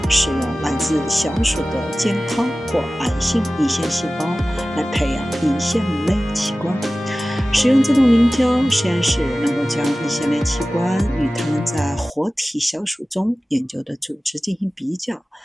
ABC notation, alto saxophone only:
X:1
M:4/4
L:1/8
Q:1/4=79
K:Eb
V:1 name="Alto saxophone"
G2 G z B3 A | G2 F3 F2 A- | A z G2 A3 B- | B6 z2 |]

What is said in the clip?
使用来自小鼠的健康或癌性胰腺细胞来培养胰腺类器官。使用这种凝胶，实验室能够将胰腺类器官与他们在活体小鼠中研究的组织进行比较，